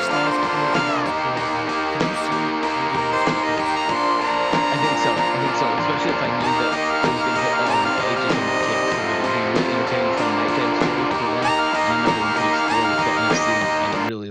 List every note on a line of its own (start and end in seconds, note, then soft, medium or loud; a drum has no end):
0.00 0.10 F4 medium
0.00 0.10 F5 loud
0.08 0.33 A#1 medium
0.08 0.40 A#2 medium
0.08 0.41 D3 medium
0.08 0.42 A#3 loud
0.08 1.04 D4 medium
0.08 0.41 D4 loud
0.08 1.03 F4 medium
0.08 0.42 F4 loud
0.08 1.02 A#4 medium
0.08 open hi-hat medium
0.12 0.30 F5 medium
0.28 0.73 C5 medium
0.41 0.64 A#1 medium
0.41 0.72 A#2 medium
0.41 0.72 D3 medium
0.41 0.73 A#3 medium
0.41 0.73 D4 medium
0.41 0.73 F4 medium
0.41 kick medium
0.41 open hi-hat medium
0.73 0.95 A#1 medium
0.73 1.03 A#2 medium
0.73 1.04 D3 medium
0.73 1.05 A#3 medium
0.73 1.04 D4 loud
0.73 1.04 F4 loud
0.73 1.05 F5 loud
0.73 snare loud
0.73 open hi-hat medium
1.03 1.27 D#2 medium
1.03 1.35 D#3 medium
1.03 1.36 A#3 medium
1.03 3.86 D#4 medium
1.03 1.36 D#4 loud
1.03 3.85 G4 medium
1.03 1.36 G4 loud
1.03 3.85 A#4 medium
1.03 kick loud
1.03 open hi-hat medium
1.36 1.59 D#2 medium
1.36 1.67 D#3 medium
1.36 1.68 A#3 medium
1.36 1.67 D#4 loud
1.36 1.68 G4 loud
1.36 open hi-hat medium
1.68 1.90 D#2 medium
1.68 1.99 D#3 medium
1.68 2.00 A#3 medium
1.68 1.99 D#4 medium
1.68 2.00 G4 medium
1.68 open hi-hat medium
2.00 2.21 D#2 medium
2.00 2.30 D#3 medium
2.00 2.31 A#3 medium
2.00 2.30 D#4 medium
2.00 2.31 G4 loud
2.00 snare loud
2.00 open hi-hat medium
2.31 2.53 A#2 medium
2.31 2.60 D#3 medium
2.31 2.62 A#3 medium
2.31 2.62 D#4 medium
2.31 2.62 G4 medium
2.31 open hi-hat soft
2.62 2.84 D#2 medium
2.62 2.92 D#3 loud
2.62 2.94 A#3 loud
2.62 2.93 D#4 loud
2.62 2.93 G4 loud
2.62 open hi-hat medium
2.93 3.16 D#2 medium
2.93 3.24 D#3 medium
2.93 3.25 A#3 medium
2.93 3.25 D#4 medium
2.93 3.25 G4 medium
2.93 3.11 A#4 medium
2.93 kick medium
2.93 open hi-hat medium
3.12 3.45 C5 medium
3.25 3.48 D#2 medium
3.25 3.57 D#3 medium
3.25 3.58 A#3 loud
3.25 3.57 D#4 loud
3.25 3.58 G4 loud
3.25 snare loud
3.25 open hi-hat medium
3.44 3.62 D#5 medium
3.57 3.79 D#2 medium
3.57 3.87 D#3 medium
3.57 3.89 A#3 medium
3.57 3.88 D#4 medium
3.57 3.88 G4 medium
3.57 3.74 G5 medium
3.57 kick medium
3.57 open hi-hat medium
3.76 3.94 A#5 loud
3.88 4.11 A#1 medium
3.88 4.18 A#2 medium
3.88 4.19 D3 medium
3.88 4.19 F3 loud
3.88 4.19 A#3 medium
3.88 6.38 D4 medium
3.88 4.19 D4 medium
3.88 6.38 F4 medium
3.88 4.20 F4 medium
3.88 6.38 A#4 medium
3.88 kick loud
3.88 open hi-hat medium
3.93 4.22 C6 medium
4.19 4.41 A#1 medium
4.19 4.51 A#2 medium
4.19 4.50 D3 medium
4.19 4.51 F3 medium
4.19 4.52 A#3 medium
4.19 4.52 D4 medium
4.19 4.52 F4 medium
4.19 open hi-hat medium
4.24 6.07 A#5 loud
4.51 4.73 A#1 medium
4.51 4.82 A#2 medium
4.51 4.82 D3 loud
4.51 4.83 F3 medium
4.51 4.83 A#3 loud
4.51 4.84 D4 medium
4.51 4.84 F4 loud
4.51 snare loud
4.51 open hi-hat medium
4.82 5.04 G#2 medium
4.82 5.14 A#2 medium
4.82 5.14 D3 medium
4.82 5.15 F3 medium
4.82 5.15 A#3 medium
4.82 5.15 D4 medium
4.82 5.16 F4 medium
4.82 open hi-hat soft
5.15 5.36 A#1 medium
5.15 5.45 A#2 medium
5.15 5.45 D3 medium
5.15 5.46 F3 loud
5.15 5.46 A#3 loud
5.15 5.47 D4 medium
5.15 5.47 F4 loud
5.15 snare medium
5.45 5.67 A#1 medium
5.45 5.77 A#2 medium
5.45 5.77 D3 medium
5.45 5.77 F3 medium
5.45 5.77 A#3 medium
5.45 5.78 D4 medium
5.45 5.79 F4 medium
5.45 high tom medium
5.77 5.99 A#1 medium
5.77 6.07 A#2 medium
5.77 6.08 D3 medium
5.77 6.08 F3 medium
5.77 6.08 A#3 medium
5.77 6.09 D4 medium
5.77 6.09 F4 loud
5.77 mid tom medium
5.93 mid tom medium
6.09 6.31 F2 medium
6.09 6.39 A#2 medium
6.09 6.39 D3 medium
6.09 6.39 F3 medium
6.09 6.39 A#3 medium
6.09 6.39 D4 medium
6.09 6.40 F4 medium
6.09 floor tom loud
6.25 floor tom medium
6.40 6.62 D#2 medium
6.40 6.71 D#3 medium
6.40 6.71 A#3 medium
6.40 7.65 D#4 medium
6.40 6.71 D#4 medium
6.40 7.65 G4 medium
6.40 6.72 G4 loud
6.40 7.65 A#4 medium
6.40 6.62 A#5 loud
6.40 kick loud
6.40 open hi-hat medium
6.60 6.76 F5 medium
6.72 6.93 D#2 medium
6.72 7.02 D#3 medium
6.72 7.03 A#3 medium
6.72 7.03 D#4 medium
6.72 7.03 G4 medium
6.72 6.92 D#5 medium
6.72 open hi-hat medium
6.91 7.08 F5 medium
7.03 7.25 D#2 medium
7.03 7.34 D#3 loud
7.03 7.34 A#3 medium
7.03 7.35 D#4 loud
7.03 7.35 G4 loud
7.03 7.24 A#5 medium
7.03 snare loud
7.03 open hi-hat medium
7.23 7.40 F5 medium
7.35 7.56 A#2 medium
7.35 7.65 D#3 medium
7.35 7.65 A#3 medium
7.35 7.65 D#4 medium
7.35 7.65 G4 medium
7.35 7.56 D#5 medium
7.35 open hi-hat medium
7.54 7.67 F5 medium
7.66 7.88 C2 medium
7.66 7.97 C3 medium
7.66 7.97 D#3 loud
7.66 7.98 G3 loud
7.66 7.98 C4 loud
7.66 8.91 D#4 medium
7.66 8.91 G4 medium
7.66 7.98 G4 loud
7.66 8.91 C5 medium
7.66 7.83 A#5 medium
7.66 open hi-hat medium
7.85 8.03 F5 medium
7.98 8.19 C2 medium
7.98 8.28 C3 medium
7.98 8.28 D#3 medium
7.98 8.29 G3 medium
7.98 8.29 C4 medium
7.98 8.30 G4 medium
7.98 kick medium
7.98 open hi-hat medium
8.02 8.15 D#5 medium
8.16 8.34 F5 medium
8.29 8.51 C2 medium
8.29 8.59 C3 medium
8.29 8.60 D#3 medium
8.29 8.60 G3 medium
8.29 8.61 C4 loud
8.29 8.61 G4 medium
8.29 9.53 D#5 loud
8.29 snare loud
8.29 open hi-hat medium
8.60 8.82 C2 medium
8.60 8.90 C3 medium
8.60 8.90 D#3 medium
8.60 8.91 G3 medium
8.60 8.91 C4 medium
8.60 8.91 G4 medium
8.60 kick medium
8.60 open hi-hat medium
8.92 9.13 F1 loud
8.92 9.22 F2 medium
8.92 9.23 C3 medium
8.92 9.23 F3 medium
8.92 9.23 A3 medium
8.92 9.23 C4 loud
8.92 10.16 F4 medium
8.92 9.24 F4 loud
8.92 10.16 G4 medium
8.92 10.16 A4 medium
8.92 kick loud
8.92 open hi-hat medium
9.22 9.44 F1 medium
9.22 9.53 F2 medium
9.22 9.53 C3 medium
9.22 9.53 F3 medium
9.22 9.54 A3 medium
9.22 9.54 C4 medium
9.22 9.54 F4 medium
9.22 open hi-hat medium
9.54 9.75 F1 medium
9.54 9.84 F2 medium
9.54 9.85 C3 loud
9.54 9.85 F3 medium
9.54 9.85 A3 loud
9.54 9.85 C4 loud
9.54 9.86 F4 loud
9.54 snare loud
9.54 open hi-hat medium
9.85 10.07 D#2 medium
9.85 10.15 F2 medium
9.85 10.15 C3 medium
9.85 10.16 F3 medium
9.85 10.16 A3 medium
9.85 10.16 C4 medium
9.85 10.16 F4 medium
9.85 open hi-hat soft
10.16 10.39 A#1 medium
10.16 10.46 A#2 loud
10.16 10.47 D3 medium
10.16 10.48 A#3 loud
10.16 10.47 D4 loud
10.16 11.11 D4 medium
10.16 10.48 F4 loud
10.16 11.11 F4 medium
10.16 11.11 A#4 medium
10.16 open hi-hat medium
10.47 10.70 A#1 medium
10.47 10.78 A#2 medium
10.47 10.78 D3 medium
10.47 10.79 A#3 medium
10.47 10.79 D4 loud
10.47 10.79 F4 medium
10.47 kick medium
10.47 open hi-hat medium
10.79 11.01 D2 medium
10.79 11.09 A#2 medium
10.79 11.09 D3 medium
10.79 11.10 A#3 medium
10.79 11.10 D4 loud
10.79 11.10 F4 loud
10.79 snare loud
10.79 open hi-hat medium
11.10 11.33 D#2 medium
11.10 11.40 D#3 medium
11.10 11.41 A#3 loud
11.10 11.40 D#4 loud
11.10 13.91 D#4 medium
11.10 11.41 G4 medium
11.10 13.91 G4 medium
11.10 13.91 A#4 medium
11.10 kick loud
11.10 open hi-hat medium
11.41 11.63 D#2 medium
11.41 11.71 D#3 medium
11.41 11.73 A#3 medium
11.41 11.72 D#4 loud
11.41 11.72 G4 loud
11.41 11.62 A#5 loud
11.41 open hi-hat medium
11.60 11.78 F5 loud
11.72 11.95 D#2 medium
11.72 12.03 D#3 medium
11.72 12.04 A#3 medium
11.72 12.04 D#4 medium
11.72 12.04 G4 loud
11.72 open hi-hat medium
11.77 11.93 D#5 medium
11.92 12.05 F5 medium
12.04 12.26 D#2 medium
12.04 12.34 D#3 medium
12.04 12.35 A#3 loud
12.04 12.35 D#4 loud
12.04 12.36 G4 loud
12.04 12.25 A#5 loud
12.04 snare loud
12.04 open hi-hat medium
12.23 12.40 F5 loud
12.35 12.58 A#2 medium
12.35 12.66 D#3 medium
12.35 12.66 A#3 medium
12.35 12.67 D#4 medium
12.35 12.67 G4 medium
12.35 12.56 D#5 medium
12.35 open hi-hat medium
12.55 12.68 F5 loud
12.67 12.89 D#2 medium
12.67 12.97 D#3 loud
12.67 12.98 A#3 loud
12.67 12.98 D#4 loud
12.67 12.98 G4 loud
12.67 12.88 A#5 loud
12.67 open hi-hat medium
12.87 13.05 F5 loud
12.98 13.20 D#2 medium
12.98 13.28 D#3 medium
12.98 13.28 A#3 medium
12.98 13.29 D#4 medium
12.98 13.29 G4 loud
12.98 kick medium
12.98 open hi-hat medium
13.03 13.19 D#5 medium
13.18 13.31 F5 loud
13.29 13.52 D#2 medium
13.29 13.59 D#3 medium
13.29 13.60 A#3 medium
13.29 13.60 D#4 medium
13.29 13.60 G4 loud
13.29 13.92 D#5 loud
13.29 snare loud
13.29 open hi-hat medium
13.60 13.83 D#2 medium
13.60 13.90 D#3 medium
13.60 13.91 A#3 medium
13.60 13.91 D#4 loud
13.60 13.91 G4 medium
13.60 kick medium
13.60 open hi-hat medium
13.92 14.09 A#1 loud
13.92 14.09 A#2 medium
13.92 14.09 D3 loud
13.92 14.09 A#3 loud
13.92 14.09 D4 loud
13.92 14.09 D4 medium
13.92 14.09 F4 loud
13.92 14.09 F4 medium
13.92 14.09 A#4 medium
13.92 kick loud
13.92 open hi-hat medium